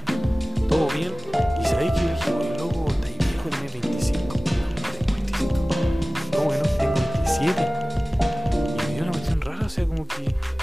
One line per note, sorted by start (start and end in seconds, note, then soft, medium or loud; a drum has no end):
0.00 0.11 D4 soft
0.00 0.11 A#4 medium
0.08 2.23 F3 soft
0.08 2.24 A3 soft
0.08 2.24 C4 soft
0.08 kick loud
0.08 closed hi-hat medium
0.41 closed hi-hat medium
0.56 closed hi-hat soft
0.71 1.30 F4 medium
0.71 1.36 C5 medium
0.71 snare loud
0.71 closed hi-hat medium
0.87 closed hi-hat soft
1.02 kick medium
1.02 closed hi-hat medium
1.19 closed hi-hat soft
1.33 1.63 A4 medium
1.33 1.66 F5 medium
1.33 kick medium
1.33 closed hi-hat medium
1.50 closed hi-hat soft
1.64 2.24 G4 medium
1.64 2.23 E5 loud
1.64 kick medium
1.64 closed hi-hat medium
1.80 closed hi-hat soft
1.96 snare medium
1.96 closed hi-hat medium
2.27 3.17 F3 soft
2.27 3.17 A#3 soft
2.27 3.18 D4 soft
2.27 3.18 F4 soft
2.27 3.17 D5 medium
2.27 kick medium
2.27 closed hi-hat medium
2.43 closed hi-hat medium
2.58 closed hi-hat medium
2.74 closed hi-hat soft
2.90 kick medium
2.90 closed hi-hat medium
3.05 closed hi-hat soft
3.20 snare medium
3.20 closed hi-hat medium
3.51 kick medium
3.51 closed hi-hat medium
3.68 closed hi-hat soft
3.83 4.12 F3 soft
3.83 4.12 A#3 soft
3.83 4.12 D4 soft
3.83 kick medium
3.83 closed hi-hat medium
4.13 kick medium
4.13 closed hi-hat medium
4.30 closed hi-hat soft
4.46 snare medium
4.46 closed hi-hat medium
4.77 kick medium
4.77 closed hi-hat medium
4.93 closed hi-hat soft
5.08 5.60 C2 medium
5.08 kick medium
5.08 closed hi-hat medium
5.24 closed hi-hat soft
5.39 5.81 E3 soft
5.39 5.81 G3 soft
5.39 5.81 C4 soft
5.39 closed hi-hat medium
5.55 closed hi-hat soft
5.70 5.96 C2 medium
5.70 6.30 E4 soft
5.70 6.29 C5 medium
5.70 snare loud
5.70 closed hi-hat medium
6.02 6.28 C2 medium
6.02 kick medium
6.02 closed hi-hat medium
6.18 snare soft
6.18 closed hi-hat soft
6.32 6.59 C2 medium
6.32 6.77 G4 medium
6.32 6.76 D5 medium
6.32 kick medium
6.32 closed hi-hat medium
6.49 closed hi-hat soft
6.64 6.90 C2 medium
6.64 kick medium
6.64 closed hi-hat medium
6.79 7.24 G4 medium
6.79 7.23 E5 medium
6.79 closed hi-hat soft
6.95 7.21 C2 medium
6.95 snare medium
6.95 closed hi-hat medium
7.12 closed hi-hat soft
7.26 7.52 C2 medium
7.26 7.56 A#4 medium
7.26 7.59 G5 medium
7.26 closed hi-hat medium
7.43 closed hi-hat medium
7.57 8.09 D2 medium
7.57 8.17 A#4 medium
7.57 8.18 F5 medium
7.57 kick loud
7.57 closed hi-hat medium
7.74 closed hi-hat soft
7.90 closed hi-hat medium
8.05 closed hi-hat soft
8.19 8.46 D2 medium
8.19 8.79 A#4 medium
8.19 8.78 F5 medium
8.19 snare medium
8.19 closed hi-hat medium
8.37 closed hi-hat soft
8.52 8.77 D2 medium
8.52 9.34 A#3 soft
8.52 9.34 D4 medium
8.52 9.34 F4 soft
8.52 kick medium
8.52 closed hi-hat medium
8.68 closed hi-hat soft
8.82 9.09 D2 medium
8.82 kick medium
8.82 closed hi-hat medium
9.13 9.34 D2 medium
9.13 kick medium
9.13 closed hi-hat medium
9.30 closed hi-hat soft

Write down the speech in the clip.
Todo bien. Y sabéis que yo le dije, oye loco, estáis viejo, tenés 25. Me dijo, no tengo 25. ¿Cómo que no? Tengo 27. Y me dio una cuestión rara, o sea, como que.